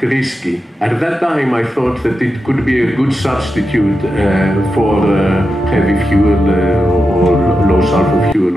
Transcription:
0, 0, Header, 1, 4, 480
1, 0, Start_track
1, 0, Key_signature, -1, "minor"
1, 0, Tempo, 487805
1, 1823, Time_signature, 4, 2, 24, 8
1, 8190, End_track
2, 0, Start_track
2, 0, Title_t, "Ambient pad"
2, 0, Program_c, 0, 92
2, 1827, Note_on_c, 0, 50, 71
2, 1901, Note_on_c, 0, 62, 81
2, 2009, Note_on_c, 0, 65, 75
2, 2180, Note_on_c, 0, 69, 77
2, 8190, Note_off_c, 0, 50, 0
2, 8190, Note_off_c, 0, 62, 0
2, 8190, Note_off_c, 0, 65, 0
2, 8190, Note_off_c, 0, 69, 0
2, 8190, End_track
3, 0, Start_track
3, 0, Title_t, "Synth arpeggio sound"
3, 0, Program_c, 1, 84
3, 1823, Note_on_c, 1, 38, 74
3, 1909, Note_off_c, 1, 38, 0
3, 1943, Note_on_c, 1, 38, 69
3, 2029, Note_off_c, 1, 38, 0
3, 2065, Note_on_c, 1, 53, 67
3, 2116, Note_off_c, 1, 53, 0
3, 2186, Note_on_c, 1, 50, 70
3, 2271, Note_off_c, 1, 50, 0
3, 2305, Note_on_c, 1, 45, 73
3, 2418, Note_off_c, 1, 45, 0
3, 2425, Note_on_c, 1, 43, 70
3, 2476, Note_off_c, 1, 43, 0
3, 2544, Note_on_c, 1, 38, 72
3, 2630, Note_off_c, 1, 38, 0
3, 2665, Note_on_c, 1, 38, 70
3, 2751, Note_off_c, 1, 38, 0
3, 2784, Note_on_c, 1, 53, 74
3, 2836, Note_off_c, 1, 53, 0
3, 2904, Note_on_c, 1, 50, 69
3, 2990, Note_off_c, 1, 50, 0
3, 3025, Note_on_c, 1, 45, 67
3, 3138, Note_off_c, 1, 45, 0
3, 3145, Note_on_c, 1, 43, 65
3, 3196, Note_off_c, 1, 43, 0
3, 3264, Note_on_c, 1, 38, 73
3, 3350, Note_off_c, 1, 38, 0
3, 3384, Note_on_c, 1, 38, 71
3, 3470, Note_off_c, 1, 38, 0
3, 3503, Note_on_c, 1, 53, 67
3, 3555, Note_off_c, 1, 53, 0
3, 3625, Note_on_c, 1, 50, 68
3, 3711, Note_off_c, 1, 50, 0
3, 3744, Note_on_c, 1, 45, 75
3, 3858, Note_off_c, 1, 45, 0
3, 3864, Note_on_c, 1, 43, 73
3, 3916, Note_off_c, 1, 43, 0
3, 3985, Note_on_c, 1, 38, 70
3, 4071, Note_off_c, 1, 38, 0
3, 4105, Note_on_c, 1, 38, 69
3, 4190, Note_off_c, 1, 38, 0
3, 4223, Note_on_c, 1, 53, 74
3, 4275, Note_off_c, 1, 53, 0
3, 4344, Note_on_c, 1, 50, 70
3, 4430, Note_off_c, 1, 50, 0
3, 4464, Note_on_c, 1, 45, 69
3, 4578, Note_off_c, 1, 45, 0
3, 4582, Note_on_c, 1, 43, 73
3, 4635, Note_off_c, 1, 43, 0
3, 4703, Note_on_c, 1, 38, 73
3, 4790, Note_off_c, 1, 38, 0
3, 4823, Note_on_c, 1, 38, 69
3, 4909, Note_off_c, 1, 38, 0
3, 4943, Note_on_c, 1, 53, 68
3, 4995, Note_off_c, 1, 53, 0
3, 5064, Note_on_c, 1, 50, 67
3, 5150, Note_off_c, 1, 50, 0
3, 5182, Note_on_c, 1, 45, 75
3, 5297, Note_off_c, 1, 45, 0
3, 5303, Note_on_c, 1, 43, 68
3, 5355, Note_off_c, 1, 43, 0
3, 5422, Note_on_c, 1, 38, 70
3, 5509, Note_off_c, 1, 38, 0
3, 5542, Note_on_c, 1, 38, 67
3, 5629, Note_off_c, 1, 38, 0
3, 5662, Note_on_c, 1, 53, 76
3, 5715, Note_off_c, 1, 53, 0
3, 5782, Note_on_c, 1, 50, 73
3, 5869, Note_off_c, 1, 50, 0
3, 5903, Note_on_c, 1, 45, 68
3, 6017, Note_off_c, 1, 45, 0
3, 6024, Note_on_c, 1, 43, 72
3, 6075, Note_off_c, 1, 43, 0
3, 6144, Note_on_c, 1, 38, 76
3, 6230, Note_off_c, 1, 38, 0
3, 6264, Note_on_c, 1, 38, 69
3, 6350, Note_off_c, 1, 38, 0
3, 6384, Note_on_c, 1, 53, 71
3, 6436, Note_off_c, 1, 53, 0
3, 6503, Note_on_c, 1, 50, 70
3, 6590, Note_off_c, 1, 50, 0
3, 6623, Note_on_c, 1, 45, 76
3, 6738, Note_off_c, 1, 45, 0
3, 6742, Note_on_c, 1, 43, 71
3, 6795, Note_off_c, 1, 43, 0
3, 6862, Note_on_c, 1, 38, 69
3, 6949, Note_off_c, 1, 38, 0
3, 6981, Note_on_c, 1, 38, 68
3, 7069, Note_off_c, 1, 38, 0
3, 7102, Note_on_c, 1, 53, 71
3, 7155, Note_off_c, 1, 53, 0
3, 7222, Note_on_c, 1, 50, 71
3, 7309, Note_off_c, 1, 50, 0
3, 7343, Note_on_c, 1, 45, 69
3, 7457, Note_off_c, 1, 45, 0
3, 7463, Note_on_c, 1, 43, 67
3, 7515, Note_off_c, 1, 43, 0
3, 7583, Note_on_c, 1, 38, 76
3, 7669, Note_off_c, 1, 38, 0
3, 7701, Note_on_c, 1, 38, 69
3, 7789, Note_off_c, 1, 38, 0
3, 7822, Note_on_c, 1, 53, 68
3, 7875, Note_off_c, 1, 53, 0
3, 7942, Note_on_c, 1, 50, 71
3, 8029, Note_off_c, 1, 50, 0
3, 8062, Note_on_c, 1, 45, 76
3, 8177, Note_off_c, 1, 45, 0
3, 8190, End_track
4, 0, Start_track
4, 0, Title_t, "Analog synth bass"
4, 0, Program_c, 2, 38
4, 1825, Note_on_c, 2, 38, 80
4, 8190, Note_off_c, 2, 38, 0
4, 8190, End_track
0, 0, End_of_file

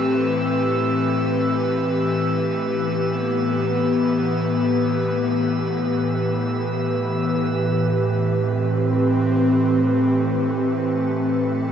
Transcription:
0, 0, Header, 1, 4, 480
1, 0, Start_track
1, 0, Key_signature, 0, "minor"
1, 0, Tempo, 500000
1, 11244, End_track
2, 0, Start_track
2, 0, Title_t, "Synth texture"
2, 0, Program_c, 0, 99
2, 0, Note_on_c, 0, 88, 69
2, 7235, Note_off_c, 0, 88, 0
2, 11244, End_track
3, 0, Start_track
3, 0, Title_t, "Synth drone"
3, 0, Program_c, 1, 95
3, 0, Note_on_c, 1, 57, 69
3, 0, Note_on_c, 1, 69, 68
3, 7201, Note_off_c, 1, 57, 0
3, 7213, Note_off_c, 1, 69, 0
3, 7213, Note_on_c, 1, 57, 77
3, 7224, Note_on_c, 1, 69, 78
3, 11244, Note_off_c, 1, 57, 0
3, 11244, Note_off_c, 1, 69, 0
3, 11244, End_track
4, 0, Start_track
4, 0, Title_t, "Analog synth pad"
4, 0, Program_c, 2, 89
4, 0, Note_on_c, 2, 45, 77
4, 0, Note_on_c, 2, 52, 78
4, 0, Note_on_c, 2, 60, 72
4, 0, Note_on_c, 2, 67, 60
4, 0, Note_on_c, 2, 71, 64
4, 2268, Note_off_c, 2, 45, 0
4, 2278, Note_off_c, 2, 60, 0
4, 2280, Note_on_c, 2, 45, 58
4, 2553, Note_on_c, 2, 59, 82
4, 7207, Note_off_c, 2, 59, 0
4, 7902, Note_on_c, 2, 60, 90
4, 11244, Note_off_c, 2, 45, 0
4, 11244, Note_off_c, 2, 52, 0
4, 11244, Note_off_c, 2, 60, 0
4, 11244, Note_off_c, 2, 67, 0
4, 11244, Note_off_c, 2, 71, 0
4, 11244, End_track
0, 0, End_of_file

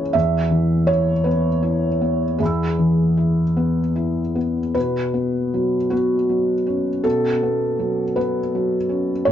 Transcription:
0, 0, Header, 1, 2, 480
1, 0, Start_track
1, 0, Tempo, 752823
1, 91, Time_signature, 6, 3, 24, 8
1, 1533, Tempo, 778210
1, 3933, Tempo, 740741
1, 5891, End_track
2, 0, Start_track
2, 0, Title_t, "Felt piano"
2, 0, Program_c, 0, 0
2, 0, Control_c, 0, 64, 127
2, 0, Note_on_c, 0, 37, 39
2, 0, Note_on_c, 0, 52, 32
2, 0, Note_on_c, 0, 61, 29
2, 0, Note_on_c, 0, 64, 37
2, 0, Note_on_c, 0, 68, 37
2, 0, Note_on_c, 0, 73, 55
2, 64, Note_off_c, 0, 37, 0
2, 84, Note_on_c, 0, 76, 65
2, 88, Note_off_c, 0, 61, 0
2, 89, Note_off_c, 0, 73, 0
2, 94, Note_on_c, 0, 40, 40
2, 102, Control_c, 0, 64, 0
2, 104, Note_off_c, 0, 52, 0
2, 105, Note_off_c, 0, 68, 0
2, 108, Note_off_c, 0, 64, 0
2, 228, Control_c, 0, 64, 127
2, 321, Note_on_c, 0, 52, 34
2, 554, Note_on_c, 0, 73, 67
2, 561, Note_on_c, 0, 64, 38
2, 562, Note_off_c, 0, 76, 0
2, 704, Note_off_c, 0, 52, 0
2, 790, Note_on_c, 0, 71, 45
2, 798, Note_off_c, 0, 73, 0
2, 799, Note_on_c, 0, 59, 31
2, 946, Note_off_c, 0, 64, 0
2, 1037, Note_on_c, 0, 64, 33
2, 1189, Note_off_c, 0, 59, 0
2, 1284, Note_on_c, 0, 59, 26
2, 1431, Note_off_c, 0, 64, 0
2, 1508, Note_off_c, 0, 40, 0
2, 1520, Note_on_c, 0, 68, 43
2, 1526, Note_off_c, 0, 71, 0
2, 1529, Note_on_c, 0, 40, 34
2, 1529, Note_on_c, 0, 76, 21
2, 1542, Control_c, 0, 64, 0
2, 1547, Note_on_c, 0, 83, 23
2, 1565, Note_on_c, 0, 88, 23
2, 1660, Control_c, 0, 64, 127
2, 1672, Note_off_c, 0, 59, 0
2, 1767, Note_on_c, 0, 52, 28
2, 2007, Note_on_c, 0, 64, 27
2, 2154, Note_off_c, 0, 52, 0
2, 2250, Note_on_c, 0, 59, 29
2, 2396, Note_off_c, 0, 64, 0
2, 2491, Note_on_c, 0, 64, 29
2, 2639, Note_off_c, 0, 59, 0
2, 2732, Note_off_c, 0, 68, 0
2, 2735, Note_on_c, 0, 59, 26
2, 2882, Note_off_c, 0, 64, 0
2, 2954, Note_off_c, 0, 40, 0
2, 2954, Note_off_c, 0, 76, 0
2, 2962, Note_off_c, 0, 83, 0
2, 2971, Note_off_c, 0, 88, 0
2, 2977, Note_on_c, 0, 71, 55
2, 2978, Note_off_c, 0, 59, 0
2, 2983, Note_on_c, 0, 47, 36
2, 2992, Control_c, 0, 64, 0
2, 3102, Control_c, 0, 64, 127
2, 3219, Note_on_c, 0, 59, 30
2, 3466, Note_on_c, 0, 54, 30
2, 3603, Note_off_c, 0, 59, 0
2, 3690, Note_on_c, 0, 66, 52
2, 3697, Note_off_c, 0, 71, 0
2, 3699, Note_on_c, 0, 59, 29
2, 3843, Note_off_c, 0, 54, 0
2, 3932, Note_on_c, 0, 54, 31
2, 4080, Note_off_c, 0, 59, 0
2, 4173, Note_on_c, 0, 61, 32
2, 4321, Note_off_c, 0, 54, 0
2, 4394, Note_off_c, 0, 47, 0
2, 4413, Note_on_c, 0, 69, 59
2, 4414, Note_off_c, 0, 66, 0
2, 4421, Note_on_c, 0, 47, 37
2, 4429, Control_c, 0, 64, 0
2, 4538, Control_c, 0, 64, 127
2, 4561, Note_off_c, 0, 61, 0
2, 4667, Note_on_c, 0, 59, 32
2, 4903, Note_on_c, 0, 54, 33
2, 5050, Note_off_c, 0, 59, 0
2, 5140, Note_off_c, 0, 69, 0
2, 5140, Note_on_c, 0, 71, 49
2, 5147, Note_on_c, 0, 59, 32
2, 5285, Note_off_c, 0, 54, 0
2, 5392, Note_on_c, 0, 54, 34
2, 5523, Note_off_c, 0, 59, 0
2, 5616, Note_on_c, 0, 61, 33
2, 5764, Note_off_c, 0, 54, 0
2, 5830, Note_off_c, 0, 47, 0
2, 5849, Note_on_c, 0, 73, 75
2, 5853, Note_off_c, 0, 71, 0
2, 5854, Note_off_c, 0, 61, 0
2, 5861, Note_on_c, 0, 45, 43
2, 5866, Control_c, 0, 64, 0
2, 5891, Note_off_c, 0, 45, 0
2, 5891, Note_off_c, 0, 73, 0
2, 5891, End_track
0, 0, End_of_file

